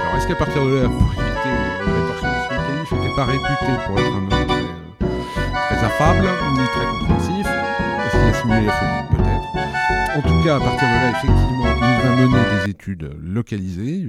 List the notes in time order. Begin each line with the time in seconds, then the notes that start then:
Already playing: A#4 C#5 B5
0.12 F#1 F#2 C#3 F#3 A#3 F#4 A#5
0.30 A#4 C#5
0.46 C#2 C#3 F#3 A#3 F#4 C#6
0.81 B1 B2 D3 B3 C#4 F#4 B5
1.16 F#1 F#2 D3 B3 C#4 F#4 B4 D5
1.35 A4 C#5
1.51 B1 B2 D3 B3 C#4 F#4
1.79 G4 B4
1.86 E2 E3 G3 B3 G4 B5
2.21 B1 B2 E3 G3 B3 G4 B4 F#5
2.49 C#5 E5
2.57 E2 E3 G3 B3 G4 B4 D5
2.91 F#1 F#2 C#3 F#3 B3 F#4 C#6
3.26 C#2 C#3 F#3 B3 F#4 C#5
3.43 C#5 F#5
3.61 F#1 F#2 C#3 F#3 A#3 F#4 A#5
3.78 C#5 E5
3.95 B1 D3 F#3 B3 F#4 B4 D5 F#5 B5 D6
4.30 B1 D3 F#3 B3 F#4 B4 D5 F#5 B5 D6
4.48 B1 D3 F#3 B3 F#4 B4 D5 F#5 B5 D6
5.01 B1 B2 C#3 F#3 B3 D4 B5
5.36 F#1 F#2 C#3 F#3 B3 D4 B4 D5
5.54 D5 F#5
5.70 B1 B2 C#3 F#3 B3 D4
5.87 C#5 E5
6.05 F#1 F#2 C#3 F#3 A#3 F#4 C#6
6.21 B4 D5
6.38 C#2 C#3 F#3 A#3 F#4 A#4 C#5
6.56 A#4 C#5
6.75 F#1 F#2 C#3 F#3 A#3 F#4
6.96 D2
7.00 D#2
7.05 E2
7.09 F2 C#3 F3 G#3 B3 F4 G#5
7.43 F2 C#3 F3 G#3 B3 F4 C#5 F5
7.62 A#4 C#5
7.79 F2 C#3 F3 G#3 B3 F4
7.98 B4 D5
8.13 F#1 F#2 D3 F#3 B3 F#4 B5
8.32 C#5 E5
8.48 F#1 F#2 C#3 F#3 A#3 F#4 C#5 F#5 A#5
8.68 D5 F#5
8.83 C#2 C#3 F#3 A#3 F#4
9.06 D#2 E2
9.14 F2 C#3
9.18 F#1 F#2 F#3 A3 F#4 A5
9.54 C#2 C#3 F#3 A3 F#4 C#5 F#5
9.74 F#5 A5
9.89 F#1 F#2 C#3 F#3 A3 F#4
10.08 E5 G5
10.23 E2 E3 G3 B3 F#4 C#6
10.59 B1 B2 E3 G3 B3 F#4 B4 F#5 B5
10.78 F#5 A5
10.94 E2 E3 G3 B3 F#4
11.13 E5 G5
11.28 F#1 F#2 C#3 F#3 A#3 F#4 A#5
11.62 C#2 C#3 F#3 A#3 F#4 C#5 E5 C#6
11.81 D5 F#5
11.97 F#1 F#2 C#3 F#3 A#3 F#4 C#5 E5
12.16 C#5 E5
12.30 G1 G2 D3 G3 B3 G4 B4 D5 B5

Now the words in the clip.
Alors, est-ce qu'à partir de là, pour éviter une, une rétorsion, parce que le calife n'était pas réputé pour être un homme très, euh, très affable, ni très compréhensif, est-ce qu'il a simulé la folie? Peut-être. En tout cas, à partir de là, effectivement, il va mener des études localisées, il